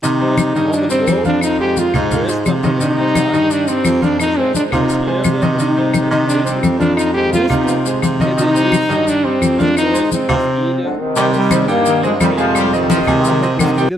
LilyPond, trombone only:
\new Staff \with { instrumentName = "Trombone" } { \time 4/4 \key f \dorian \tempo 4 = 172 ees'2 d'8 c'4 d'8 | ees'8 g'8 f'8 ees'4 r4. | ees'2 d'8 c'4 d'8 | ees'8 c'8 d'8 ees'4 r4. |
ees'2 d'8 c'4 d'8 | ees'8 g'8 f'8 ees'4 r4. | ees'2 d'8 c'4 d'8 | ees'4 c'2~ c'8 r8 |
r1 | r1 | }